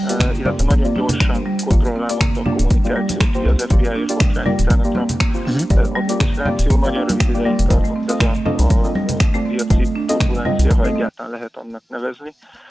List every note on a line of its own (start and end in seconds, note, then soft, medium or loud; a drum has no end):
0.09 0.20 A#3 medium
0.09 0.20 F4 medium
0.09 0.20 G4 medium
0.09 0.20 D5 loud
0.09 closed hi-hat medium
0.09 shaker medium
0.20 0.33 A#3 medium
0.20 finger snap loud
0.20 kick loud
0.20 closed hi-hat soft
0.20 low conga loud
0.20 shaker medium
0.35 shaker soft
0.45 0.58 A#3 medium
0.45 0.58 C4 medium
0.45 0.58 F4 medium
0.45 0.58 G4 medium
0.45 0.58 D5 loud
0.45 high conga loud
0.45 low conga loud
0.59 0.67 D1 loud
0.59 closed hi-hat medium
0.59 shaker medium
0.70 0.78 A#3 loud
0.70 kick loud
0.70 closed hi-hat soft
0.70 high conga medium
0.70 shaker medium
0.84 1.31 A#3 medium
0.84 1.31 F4 medium
0.84 1.31 G4 medium
0.84 1.31 D5 loud
0.84 shaker soft
0.96 1.08 D4 medium
0.96 high conga medium
1.09 closed hi-hat medium
1.09 low conga loud
1.09 shaker medium
1.20 1.33 G3 medium
1.20 finger snap loud
1.20 kick loud
1.20 closed hi-hat soft
1.20 shaker medium
1.34 1.68 A#3 medium
1.34 1.68 F4 medium
1.34 1.68 G4 medium
1.34 1.68 C5 medium
1.34 shaker soft
1.46 1.58 G3 medium
1.59 closed hi-hat medium
1.59 shaker medium
1.71 1.80 G1 loud
1.71 1.83 A#3 loud
1.71 1.83 A#3 medium
1.71 1.83 F4 medium
1.71 1.83 G4 medium
1.71 1.83 D5 loud
1.71 kick loud
1.71 closed hi-hat soft
1.71 high conga medium
1.71 shaker medium
1.85 shaker soft
1.96 2.08 C4 medium
2.09 2.20 A#3 medium
2.09 2.20 F4 medium
2.09 2.20 G4 medium
2.09 2.20 D5 loud
2.09 closed hi-hat medium
2.09 shaker medium
2.21 2.28 A#3 loud
2.21 finger snap loud
2.21 kick loud
2.21 closed hi-hat soft
2.21 low conga loud
2.21 shaker medium
2.35 shaker soft
2.45 2.58 A#3 medium
2.45 2.58 D4 loud
2.45 2.58 F4 medium
2.45 2.58 G4 medium
2.45 2.58 D5 loud
2.45 high conga loud
2.45 low conga medium
2.59 2.68 D1 loud
2.59 closed hi-hat medium
2.59 shaker medium
2.70 2.83 G3 medium
2.70 kick loud
2.70 closed hi-hat soft
2.70 shaker medium
2.85 3.31 A#3 medium
2.85 3.31 F4 medium
2.85 3.31 G4 medium
2.85 3.31 D5 loud
2.85 high conga medium
2.85 shaker soft
2.96 3.08 G3 medium
3.09 closed hi-hat medium
3.09 high conga loud
3.09 shaker medium
3.21 3.33 A#3 medium
3.21 finger snap loud
3.21 kick loud
3.21 closed hi-hat soft
3.21 high conga medium
3.21 shaker medium
3.35 3.68 A#3 medium
3.35 3.68 F4 medium
3.35 3.68 G4 medium
3.35 3.68 C5 medium
3.35 shaker soft
3.46 3.55 C2 loud
3.46 3.58 C4 medium
3.46 high conga medium
3.59 closed hi-hat medium
3.59 shaker medium
3.70 3.80 G1 medium
3.70 3.78 A#3 medium
3.70 3.83 A#3 loud
3.70 3.83 F4 medium
3.70 3.83 G4 medium
3.70 3.83 D5 loud
3.70 kick loud
3.70 closed hi-hat soft
3.70 high conga medium
3.70 shaker medium
3.84 shaker soft
3.96 4.08 D4 loud
4.09 4.20 A#3 medium
4.09 4.20 F4 medium
4.09 4.20 G4 medium
4.09 4.20 D5 loud
4.09 closed hi-hat medium
4.09 shaker medium
4.20 4.33 G3 medium
4.20 finger snap loud
4.20 kick loud
4.20 closed hi-hat soft
4.20 low conga loud
4.20 shaker medium
4.34 shaker soft
4.46 4.58 G3 loud
4.46 4.58 A#3 medium
4.46 4.58 F4 medium
4.46 4.58 G4 medium
4.46 4.58 D5 loud
4.46 high conga loud
4.46 low conga medium
4.59 4.67 D1 loud
4.59 closed hi-hat medium
4.59 shaker medium
4.70 4.83 A#3 medium
4.70 kick loud
4.70 closed hi-hat soft
4.70 high conga loud
4.70 shaker medium
4.84 5.31 A#3 medium
4.84 5.31 F4 medium
4.84 5.31 G4 medium
4.84 5.31 D5 loud
4.84 shaker soft
4.95 5.08 C4 medium
4.95 high conga loud
5.09 closed hi-hat medium
5.09 low conga medium
5.09 shaker medium
5.20 5.28 A#3 loud
5.20 finger snap loud
5.20 kick loud
5.20 closed hi-hat soft
5.20 shaker medium
5.34 5.68 A#3 medium
5.34 5.68 F4 medium
5.34 5.68 G4 medium
5.34 5.68 C5 medium
5.34 shaker soft
5.45 5.58 D4 medium
5.59 closed hi-hat medium
5.59 shaker medium
5.70 5.80 G1 loud
5.70 5.83 G3 medium
5.70 5.83 A#3 loud
5.70 5.83 F4 medium
5.70 5.83 G4 medium
5.70 5.83 D5 loud
5.70 kick loud
5.70 closed hi-hat soft
5.70 high conga medium
5.70 shaker medium
5.85 shaker soft
5.95 6.08 G3 loud
6.09 6.20 A#3 medium
6.09 6.20 F4 medium
6.09 6.20 G4 medium
6.09 6.20 D5 loud
6.09 closed hi-hat medium
6.09 shaker medium
6.20 6.33 A#3 medium
6.20 finger snap loud
6.20 kick loud
6.20 closed hi-hat soft
6.20 low conga medium
6.20 shaker medium
6.34 shaker soft
6.45 6.58 A#3 medium
6.45 6.58 C4 medium
6.45 6.58 F4 medium
6.45 6.58 G4 medium
6.45 6.58 D5 medium
6.45 high conga loud
6.45 low conga medium
6.59 6.67 D1 loud
6.59 closed hi-hat soft
6.59 shaker medium
6.70 6.78 A#3 loud
6.70 kick loud
6.70 closed hi-hat soft
6.70 shaker medium
6.84 6.93 A#3 medium
6.84 6.93 F4 medium
6.84 6.93 G4 medium
6.84 6.93 D5 medium
6.84 high conga medium
6.84 shaker soft
6.95 7.31 A#3 medium
6.95 7.08 D4 medium
6.95 7.31 F4 medium
6.95 7.31 G4 medium
6.95 7.31 D5 medium
7.09 closed hi-hat soft
7.09 high conga loud
7.09 shaker medium
7.20 7.33 G3 medium
7.20 finger snap loud
7.20 kick loud
7.20 closed hi-hat soft
7.20 high conga medium
7.20 shaker medium
7.34 7.43 A#3 medium
7.34 7.43 F4 medium
7.34 7.43 G4 medium
7.34 7.43 D5 medium
7.34 shaker soft
7.45 7.58 G3 medium
7.45 7.68 A#3 medium
7.45 7.68 F4 medium
7.45 7.68 G4 medium
7.45 7.68 D5 loud
7.45 high conga medium
7.59 7.67 F1 medium
7.59 closed hi-hat medium
7.59 shaker medium
7.70 7.80 F1 medium
7.70 7.83 A3 medium
7.70 7.83 C4 loud
7.70 7.83 F4 medium
7.70 7.83 A4 medium
7.70 7.83 D#5 loud
7.70 kick loud
7.70 closed hi-hat soft
7.70 high conga medium
7.70 shaker medium
7.84 7.90 A3 medium
7.84 shaker soft
7.96 8.08 C4 medium
8.09 8.20 C4 medium
8.09 8.20 F4 medium
8.09 8.20 A4 medium
8.09 8.20 D#5 loud
8.09 closed hi-hat medium
8.09 shaker medium
8.20 8.28 A3 loud
8.20 finger snap loud
8.20 kick loud
8.20 closed hi-hat soft
8.20 low conga loud
8.20 shaker medium
8.35 shaker soft
8.45 8.58 C4 medium
8.45 8.58 D4 loud
8.45 8.58 F4 medium
8.45 8.58 A4 medium
8.45 8.58 D#5 loud
8.45 high conga medium
8.45 low conga medium
8.59 8.67 C2 loud
8.59 closed hi-hat soft
8.59 shaker medium
8.70 8.83 G3 medium
8.70 kick loud
8.70 closed hi-hat soft
8.70 high conga medium
8.70 shaker medium
8.84 9.31 C4 medium
8.84 9.31 F4 medium
8.84 9.31 A4 medium
8.84 9.31 D#5 loud
8.84 shaker soft
8.95 9.08 G3 medium
8.95 high conga loud
9.09 closed hi-hat medium
9.09 low conga medium
9.09 shaker medium
9.20 9.33 A3 medium
9.20 finger snap loud
9.20 kick loud
9.20 closed hi-hat soft
9.20 shaker medium
9.34 9.40 A3 loud
9.34 9.68 C4 medium
9.34 9.68 F4 medium
9.34 9.68 A4 medium
9.34 9.68 D5 medium
9.34 shaker soft
9.45 9.58 C4 medium
9.59 closed hi-hat medium
9.59 shaker medium
9.70 9.80 F1 loud
9.70 9.78 A3 loud
9.70 9.83 C4 medium
9.70 9.83 F4 medium
9.70 9.83 A4 medium
9.70 9.83 D#5 loud
9.70 kick loud
9.70 closed hi-hat soft
9.70 high conga medium
9.70 shaker medium
9.85 shaker soft
9.95 10.08 D4 loud
10.09 10.20 C4 medium
10.09 10.19 F4 medium
10.09 10.19 A4 medium
10.09 10.19 D#5 loud
10.09 closed hi-hat medium
10.09 shaker medium
10.20 10.33 G3 medium
10.20 finger snap medium
10.20 kick loud
10.20 closed hi-hat soft
10.20 low conga loud
10.20 shaker medium
10.35 shaker soft
10.45 10.58 G3 loud
10.45 10.58 C4 medium
10.45 10.58 F4 medium
10.45 10.58 A4 medium
10.45 10.58 D#5 loud
10.45 high conga medium
10.45 low conga medium
10.59 10.67 C2 loud
10.59 closed hi-hat medium
10.59 shaker medium
10.71 10.83 A3 medium
10.71 kick loud
10.71 closed hi-hat soft
10.71 shaker medium
10.84 10.90 A3 loud
10.84 11.09 C4 medium
10.84 11.09 F4 medium
10.84 11.09 A4 medium
10.84 11.09 D#5 loud
10.84 high conga medium
10.84 shaker soft
10.96 11.08 C4 medium